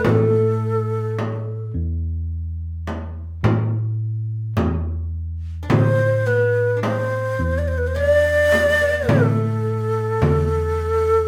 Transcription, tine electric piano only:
\new Staff \with { instrumentName = "Tine electric piano" } { \clef bass \time 10/8 \tempo 4 = 53 a,4. e,4. a,4 e,4 | a,4. e,4. a,4 e,4 | }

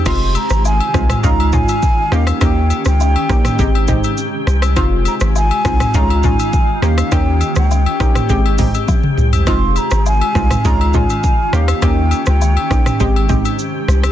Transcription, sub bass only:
\new Staff \with { instrumentName = "Sub bass" } { \clef bass \time 4/4 \key aes \major \tempo 4 = 102 f,,8. aes,,8. c,8 des,4 r8 ees,8 | ees,8. des,8. bes,,8 aes,,4 r8 c,8 | f,,8. aes,,8. c,8 des,4 r8 ees,8 | ees,8. des,8. bes,,8 aes,,4 r8 c,8 |
f,,8. aes,,8. c,8 des,4 r8 ees,8 | ees,8. des,8. bes,,8 aes,,4 r8 c,8 | }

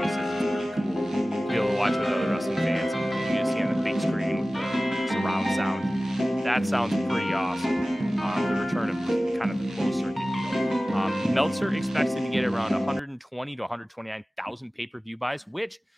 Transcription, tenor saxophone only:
\new Staff \with { instrumentName = "Tenor saxophone" } { \clef bass \time 4/4 \key c \phrygian \tempo 4 = 166 aes2 r2 | c4 e8 g4 r8 e8 e8 | c8 e2. r8 | r1 |
r1 | r1 | r1 | r1 |
r1 | }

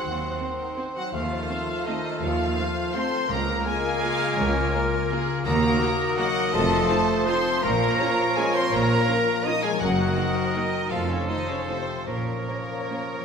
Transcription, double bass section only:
\new Staff \with { instrumentName = "Double bass section" } { \clef bass \time 3/4 \key bes \minor \tempo 4 = 163 ees,4 r2 | ees,4 r2 | ees,4 r2 | des,4 r2 |
des,4 r2 | ees,4 r2 | f,,4 r2 | bes,,4 r2 |
bes,,4 r2 | ges,,4 r2 | f,,4 r2 | bes,,4 r2 | }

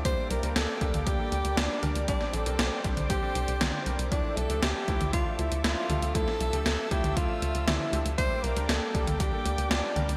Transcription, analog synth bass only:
\new Staff \with { instrumentName = "Analog synth bass" } { \clef bass \time 4/4 \key d \minor \tempo 4 = 118 d,16 r16 c,16 d,16 d,16 r16 d,16 d,16 d,16 r16 d,16 d,16 d,16 r16 d,16 d,16 | c,16 r16 bes,,16 c,16 c,16 r16 c,16 c,16 c,16 r16 c,16 c,16 c,16 r16 c,16 c,16 | d,16 r16 c,16 d,16 d,16 r16 d,16 d,16 d,16 r16 d,16 d,16 d,16 r16 d,16 d,16 | d,16 r16 c,16 d,16 d,16 r16 d,16 d,16 d,16 r16 d,16 d,16 d,16 r16 d,16 d,16 |
d,16 r16 c,16 d,16 d,16 r16 d,16 d,16 d,16 r16 d,16 d,16 d,16 r16 d,16 d,16 | }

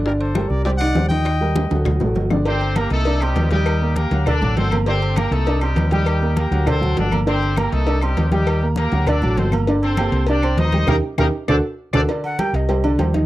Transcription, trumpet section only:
\new Staff \with { instrumentName = "Trumpet section" } { \time 4/4 \key g \minor \tempo 4 = 199 <g' bes'>8 <a' c''>4 <bes' d''>8 <g' d''>8 <d'' fis''>4 <ees'' g''>8~ | <ees'' g''>2 r2 | r1 | r1 |
r1 | r1 | r1 | r1 |
r1 | r1 | r1 | }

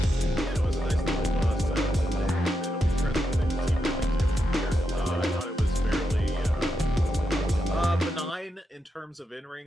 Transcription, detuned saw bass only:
\new Staff \with { instrumentName = "Detuned saw bass" } { \clef bass \time 4/4 \key c \phrygian \tempo 4 = 173 f,,4 r2 r8 ees,,8 | r2 r8 f,8 r4 | f,,4 r2 r8 ees,,8 | aes,,8 f,,8 r2. |
f,,4 r2 r8 ees,,8 | r2 r8 f,8 r4 | }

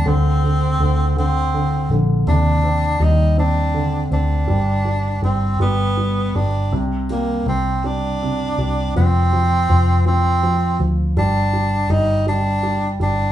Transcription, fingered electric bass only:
\new Staff \with { instrumentName = "Fingered electric bass" } { \clef bass \time 6/8 \key c \minor \tempo 4. = 54 d,4 d,4. bes,,8 | ees,4 ees,4. d,8 | g,,4 g,,8 g,,4 g,,8 | c,4 c,4. c,8 |
f,,4 f,,4. d,8 | g,,4 g,,4. g,,8 | }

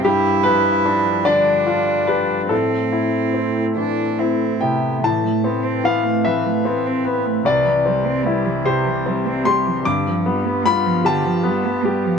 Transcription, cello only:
\new Staff \with { instrumentName = "Cello" } { \clef bass \time 6/8 \key a \minor \tempo 4. = 50 e'4. d'4. | c'4. d'8 c'8 b8 | e16 a16 b16 c'16 b16 a16 e16 a16 b16 c'16 b16 a16 | c16 e16 g16 c'16 g16 e16 c16 e16 g16 c'16 g16 e16 |
d16 f16 g16 b16 g16 f16 d16 f16 g16 b16 g16 f16 | }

